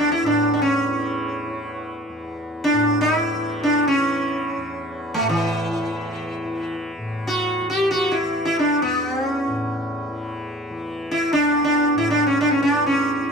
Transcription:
Already playing: tanpura E2 A2 E3
0.00 sitar D4
0.12 sitar E4
0.23 tanpura A2, sitar D4
0.54 sitar D4
0.62 sitar C#4
0.86 tanpura E3
1.47 tanpura E3
2.09 tanpura E2
2.64 sitar D4
2.73 tanpura A2
3.01 sitar E4
3.34 tanpura E3
3.63 sitar D4
3.88 sitar C#4
3.96 tanpura E3
4.58 tanpura E2
5.14 sitar A3
5.21 tanpura A2
5.29 sitar E3
5.83 tanpura E3
6.45 tanpura E3
6.98 tanpura A2
7.27 sitar F#4
7.61 tanpura E3
7.70 sitar G4
7.91 sitar F#4
8.12 sitar E4
8.22 tanpura E3
8.45 sitar E4
8.59 sitar D4
8.82 tanpura E2, sitar B3
9.06 sitar C4
9.25 sitar C#4
9.47 tanpura A2
10.08 tanpura E3
10.70 tanpura E3
11.11 sitar E4
11.33 tanpura E2, sitar D4
11.64 sitar D4
11.95 tanpura A2, sitar E4
12.10 sitar D4
12.27 sitar C#4
12.41 sitar D4
12.51 sitar C#4
12.58 tanpura E3
12.63 sitar D4
12.86 sitar C#4
13.19 tanpura E3

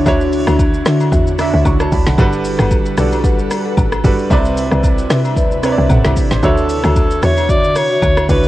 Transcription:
Already playing: grand piano D3 D4 E4 F#4 C#5 D5, ambient pad D3 D4 E4 F#4
0.06 log drum bass D2, grand piano D3 D4 E4 F#4 C#5, marimba F#4 C#5 E5, kick, high agogo, shaker
0.21 shaker
0.33 open hi-hat, shaker
0.47 log drum bass D2, marimba F#4 C#5 E5, cross-stick, high agogo, shaker
0.59 kick, low woodblock, shaker
0.74 shaker
0.86 log drum bass D3, marimba F#4 C#5 E5, cross-stick, snare, open hi-hat, shaker
1.00 high agogo, shaker
1.12 log drum bass E2, marimba F#4 C#5 E5, kick, shaker
1.27 shaker
1.39 grand piano D3 D4 E4 F#4 E5, cross-stick, open hi-hat, high agogo, shaker
1.53 log drum bass D2, marimba F#4 C#5 E5
1.65 log drum bass C#2, grand piano E5 C#6, kick, low woodblock, shaker
1.80 grand piano C#5 A5, cross-stick, high agogo, shaker
1.92 log drum bass D2, grand piano D5 B5, kick, open hi-hat, shaker
2.06 log drum bass B1, grand piano A4 F#5, snare, shaker
2.18 log drum bass G1, grand piano G3 D4 F#4 A4 B4, ambient pad G3 A4 B4, marimba A4 B4 F#5, kick, high agogo, shaker
2.33 shaker
2.45 open hi-hat, shaker
2.59 log drum bass G1, marimba A4 B4 F#5, cross-stick, high agogo, shaker
2.71 kick, low woodblock, shaker
2.86 shaker
2.98 log drum bass B1, grand piano G3 D4 F#4 A4 D5, marimba A4 B4 F#5, cross-stick, open hi-hat, shaker
3.12 high agogo, shaker
3.24 marimba A4 B4 F#5, kick, shaker
3.39 shaker
3.51 cross-stick, open hi-hat, high agogo, shaker
3.65 marimba A4 B4 F#5
3.77 log drum bass A1, kick, low woodblock, shaker
3.92 cross-stick, high agogo, shaker
4.04 log drum bass G1, grand piano G3 D4 F#4 A4 B4, kick, open hi-hat, shaker
4.19 shaker
4.30 log drum bass C2, grand piano C3 C4 E4 B4 D5, ambient pad C3 D4 E4 B4, marimba B4 D5 E5, kick, high agogo, shaker
4.45 shaker
4.57 open hi-hat, shaker
4.71 log drum bass C2, marimba B4 D5 E5, cross-stick, high agogo, shaker
4.84 kick, low woodblock, shaker
4.98 shaker
5.10 log drum bass C3, marimba B4 D5 E5, cross-stick, snare, open hi-hat, shaker
5.25 high agogo, shaker
5.37 log drum bass D2, marimba B4 D5 E5, kick, shaker
5.52 shaker
5.63 grand piano C3 C4 E4 B4 C#5, cross-stick, open hi-hat, high agogo, shaker
5.72 grand piano D5
5.78 log drum bass C2, marimba B4 D5 E5
5.90 log drum bass B1, grand piano A4 F#5, kick, mid tom, low woodblock, shaker
6.05 log drum bass C2, grand piano G4 E5, cross-stick, snare, high agogo, shaker
6.17 kick, open hi-hat, shaker
6.31 log drum bass A1, grand piano E4 C5, snare, shaker
6.43 log drum bass D2, grand piano D3 D4 E4 F#4 C#5, ambient pad D3 E4 F#4 C#5, marimba F#4 C#5 E5, alto saxophone A4, kick, high agogo, shaker
6.58 shaker
6.70 open hi-hat, shaker
6.84 log drum bass D2, marimba F#4 C#5 E5, cross-stick, high agogo, shaker
6.96 kick, low woodblock, shaker
7.11 shaker
7.23 log drum bass E2, grand piano D3 D4 E4 F#4 C#5, marimba F#4 C#5 E5, alto saxophone C#5, cross-stick, open hi-hat, shaker
7.37 high agogo, shaker
7.49 marimba F#4 C#5 E5, alto saxophone D5, kick, shaker
7.64 shaker
7.76 alto saxophone C#5, cross-stick, open hi-hat, high agogo, shaker
7.90 marimba F#4 E5
8.02 log drum bass D2, kick, low woodblock, shaker
8.17 cross-stick, high agogo, shaker
8.29 log drum bass C#2, grand piano D3 D4 E4 F#4 C#5, alto saxophone B4, kick, open hi-hat, shaker
8.44 shaker

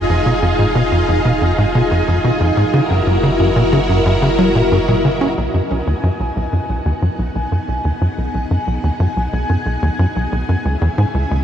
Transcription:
Already playing: sub bass F1, string machine D#4 F4 G#4, synth texture D#5
0.09 analog synth bass F2
0.26 analog synth bass B2
0.42 analog synth bass F2
0.59 analog synth bass G#2
0.75 analog synth bass B2
0.92 analog synth bass F2
1.08 analog synth bass F2
1.25 analog synth bass B2
1.41 analog synth bass F2
1.58 analog synth bass G#2
1.75 analog synth bass B2
1.91 analog synth bass F2
2.08 analog synth bass F2
2.24 analog synth bass B2
2.40 analog synth bass F2
2.57 analog synth bass G#2
2.73 sub bass F#1, analog synth bass C#3, string machine E4 F#4 A#4
2.90 analog synth bass F#2
3.07 analog synth bass F#2
3.23 analog synth bass C#3
3.40 analog synth bass F#2
3.56 analog synth bass A#2
3.73 analog synth bass C#3
3.89 analog synth bass F#2
4.06 analog synth bass F#2
4.22 analog synth bass C#3
4.38 analog synth bass F#3
4.55 analog synth bass A#2
4.71 analog synth bass F#2
4.88 analog synth bass A#2
5.05 analog synth bass C#3
5.21 analog synth bass C#4
5.37 analog synth bass B1, string machine B2 B3 D#4 F#4 F#5, synth texture G#5
5.54 analog synth bass F#2
5.71 analog synth bass B1
5.87 analog synth bass D#2
6.03 analog synth bass F#2
6.20 analog synth bass B1
6.36 analog synth bass B1
6.53 analog synth bass F#2
6.69 analog synth bass B1
6.85 analog synth bass D#2
7.02 analog synth bass F#2
7.19 analog synth bass B1
7.35 analog synth bass B1
7.52 analog synth bass F#2
7.68 analog synth bass B1
7.85 analog synth bass D#2
8.01 analog synth bass F#2, string machine G#4
8.18 analog synth bass B1
8.34 analog synth bass B1
8.51 analog synth bass F#2
8.67 analog synth bass B1
8.84 analog synth bass D#2
9.00 analog synth bass F#2
9.17 analog synth bass B1
9.33 analog synth bass B1
9.49 analog synth bass F#2
9.66 analog synth bass B1
9.82 analog synth bass D#2
9.99 analog synth bass F#2
10.16 analog synth bass B1
10.32 analog synth bass B1
10.49 analog synth bass F#2
10.65 analog synth bass C#2, string machine C#3 C#4 E4 G#5
10.81 analog synth bass E2
10.98 analog synth bass G#2
11.14 analog synth bass C#2
11.31 analog synth bass C#2

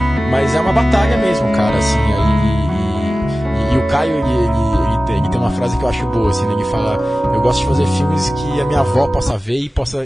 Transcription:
Already playing: upright bass C#2, cello B3, hammered dulcimer C#4 E4 F#4
0.16 upright bass E2, cello A3, hammered dulcimer F#4
0.41 hammered dulcimer E4
0.67 upright bass C#2, cello B3
0.91 cello A3, hammered dulcimer C#4
1.16 upright bass E2, hammered dulcimer E4
1.43 cello G#3
1.67 upright bass C#2, cello A3, hammered dulcimer D#4
1.93 hammered dulcimer E4
2.17 upright bass C#2, cello G#3, hammered dulcimer E4
2.69 upright bass E2, cello F#3, hammered dulcimer F#4
2.94 cello G#3, hammered dulcimer E4
3.20 upright bass C#2
3.45 cello A3, hammered dulcimer C#4
3.71 upright bass E2, hammered dulcimer E4
4.22 upright bass C#2, hammered dulcimer D#4
4.48 hammered dulcimer E4
4.73 upright bass B1, hammered dulcimer D#4
5.23 upright bass F#2, hammered dulcimer F#4
5.48 hammered dulcimer D#4
5.73 upright bass B1
5.99 hammered dulcimer B3
6.23 upright bass F#2, hammered dulcimer D#4
6.74 upright bass B1, hammered dulcimer C#4
6.99 hammered dulcimer D#4
7.24 upright bass B1, hammered dulcimer D#4
7.74 upright bass F#2, hammered dulcimer F#4
8.00 hammered dulcimer D#4
8.25 upright bass B1
8.50 hammered dulcimer B3
8.75 upright bass F#2, hammered dulcimer D#4
9.25 upright bass B1, hammered dulcimer C#4

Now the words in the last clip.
Mas é uma batalha mesmo, cara, assim, e, e, e, e o Caio, ele, ele, ele, tem, ele tem uma frase que eu acho boa, assim, né? ele fala, eu gosto de fazer filmes que a minha avó possa ver e possa,